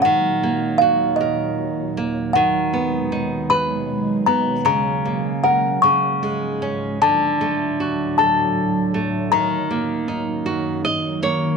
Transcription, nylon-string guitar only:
\new Staff \with { instrumentName = "Nylon-string guitar" } { \time 6/8 \key dis \minor \tempo 4. = 52 << { r2. | r2. | r2. | r2. |
r2 dis''8 cis''8 | } \\ { dis8 ais8 fis'8 ais'4 ais8 | dis8 b8 dis'8 b'4 b8 | cis8 ais8 ais'8 cis8 gis8 cis'8 | d8 a8 fis'8 a'4 a8 |
dis8 ais8 dis'8 fis'4 ais8 | } >> }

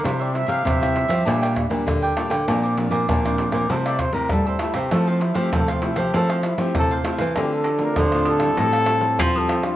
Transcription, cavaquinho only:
\new Staff \with { instrumentName = "Cavaquinho" } { \time 4/4 \key f \major \tempo 4 = 98 <e' g' c'' e''>16 <g' c'' e''>16 r16 <g' c'' e''>16 <e' g' c'' e''>16 <g' c'' e''>8 <g' c'' e''>16 <d' bes' d'' g''>16 <bes' d'' g''>16 r8. <bes' d'' g''>16 <d' bes' d'' g''>16 <bes' d'' g''>16 | <d' bes' c'' d''>16 <bes' c'' d''>16 r16 <bes' c'' d''>16 <d' bes' c'' d''>16 <bes' c'' d''>8 <bes' c'' d''>16 <e' a' c'' e''>16 <a' c'' e''>16 r8. <a' c'' e''>16 <e' a' c'' e''>16 <a' c'' e''>16 | <e' a' c'' f''>16 <a' c'' f''>16 r16 <a' c'' f''>16 <e' a' c'' f''>16 <a' c'' f''>8 <a' c'' f''>16 <e' a' c'' f''>16 <a' c'' f''>16 r8. <a' c'' f''>16 <e' a' c'' f''>16 <a' c'' f''>16 | \key a \phrygian r1 | }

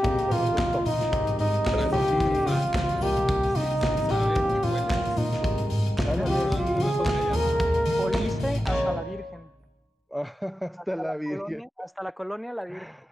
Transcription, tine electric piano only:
\new Staff \with { instrumentName = "Tine electric piano" } { \clef bass \time 4/4 \key bes \dorian \tempo 4 = 112 <des aes bes c' ees'>4. r8 <ees g aes c' g'>4. <des f aes c' f'>8~ | <des f aes c' f'>4 r8 <c ees g bes ees'>4. r4 | <ees aes bes c' des'>4. r8 <c ees g aes ees'>4. <des f aes c' f'>8~ | <des f aes c' f'>4 r8 <des f aes bes ees'>4. r4 |
<des aes bes c' ees'>8 r2. r8 | }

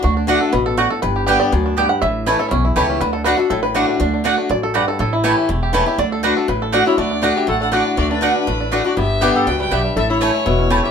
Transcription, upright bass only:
\new Staff \with { instrumentName = "Upright bass" } { \clef bass \time 4/4 \key d \major \tempo 4 = 242 d,2 a,,2 | g,,2 d,2 | a,,2 b,,4 cis,4 | d,2 a,,2 |
d,2 a,,2 | a,,2 e,,2 | d,2 a,,2 | d,2 a,,2 |
d,2 a,,2 | g,,2 cis,4 b,,4 | a,,2 e,,2 | }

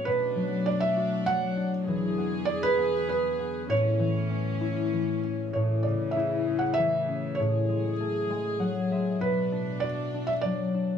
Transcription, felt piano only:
\new Staff \with { instrumentName = "Felt piano" } { \time 3/4 \key a \major \tempo 4 = 98 b'4 d''16 e''8. fis''8. r16 | r4 d''16 b'8. b'4 | cis''2~ cis''8 r8 | cis''8 d''8 e''8. fis''16 e''4 |
cis''4 r2 | b'4 d''8. e''16 d''4 | }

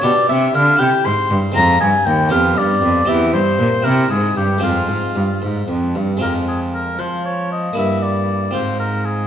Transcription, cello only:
\new Staff \with { instrumentName = "Cello" } { \clef bass \time 6/8 \key f \minor \tempo 4. = 78 b,8 c8 d8 c8 aes,8 g,8 | f,8 g,8 ees,8 f,8 g,8 f,8 | e,8 g,8 bes,8 c8 aes,8 g,8 | f,8 aes,8 g,8 aes,8 f,8 g,8 |
f,4. f4. | g,4. aes,4. | }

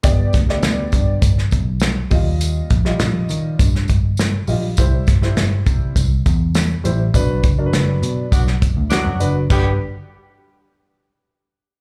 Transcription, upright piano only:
\new Staff \with { instrumentName = "Upright piano" } { \time 4/4 \key g \major \tempo 4 = 102 <b g' d''>8 r16 <a b g' d''>4~ <a b g' d''>16 r4. <g f' ees''>8~ | <g f' ees''>8 r16 <g f' ees''>4~ <g f' ees''>16 r4. <g f' ees''>16 r16 | <g e' c''>8 r16 <g e' c''>4~ <g e' c''>16 r4. <g e' c''>16 r16 | <fis d' b'>8 r16 <fis d' bes' b'>4~ <fis d' bes' b'>16 r4. <fis d' b'>16 r16 |
<g d' b'>8 r2. r8 | }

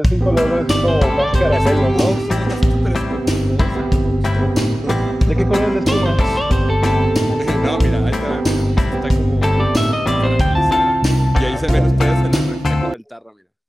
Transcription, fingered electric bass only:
\new Staff \with { instrumentName = "Fingered electric bass" } { \clef bass \time 4/4 \key a \minor \tempo 4 = 93 a,,8 r8 g,,8 r8 g,,4 a,16 r16 a,,16 r16 | a,,8 r8 g,,8 r8 g,,4 a,16 r16 a,,16 r16 | a,,8 r8 g,,8 r8 g,,4 a,16 r16 a,,16 r16 | a,,8 r8 g,,8 r8 g,,4 a,16 r16 a,,8 |
d,8 r8 c,8 r8 c,4 d16 r16 d,16 r16 | }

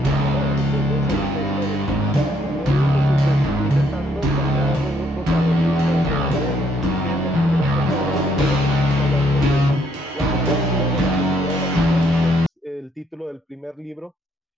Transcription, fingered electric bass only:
\new Staff \with { instrumentName = "Fingered electric bass" } { \clef bass \time 4/4 \key cis \minor \tempo 4 = 58 cis,,4 g,,8. gis,,16 cis,,8 cis,,8. gis,,16 cis,,8 | cis,,8 cis,,8 e,,8. cis,,16 b,,8 fis,,8 e,,16 cis,,16 fis,,8 | cis,,4 cis,16 r8 b,,8. fis,,8. e,,8. | }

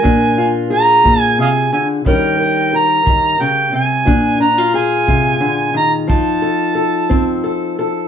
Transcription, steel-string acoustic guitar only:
\new Staff \with { instrumentName = "Steel-string acoustic guitar" } { \time 12/8 \key bes \mixolydian \tempo 4. = 59 << { d'8 f'8 aes'2 <g des' bes'>8 bes'8 bes'2 | d'8 d'16 f'16 aes'2 ees'8 a'8 a'4 a'8 a'8 | } \\ { bes,4. bes,8 c8 d8 ees4. ees8 des8 c8 | bes,4. c8 d8 ees8 f4. c'4. | } >> }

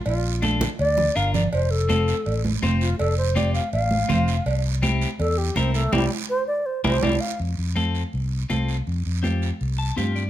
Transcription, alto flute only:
\new Staff \with { instrumentName = "Alto flute" } { \time 4/4 \key f \major \tempo 4 = 164 f'4 r4 d''4 f''8 d''8 | c''8 a'2 r4 f'8 | a'8 c''8 d''8 f''8 f''2 | r2 a'8 g'8 c'8 a8 |
g8 r8 c''8 d''8 c''8 c''8 d''8 f''8 | r1 | r1 | }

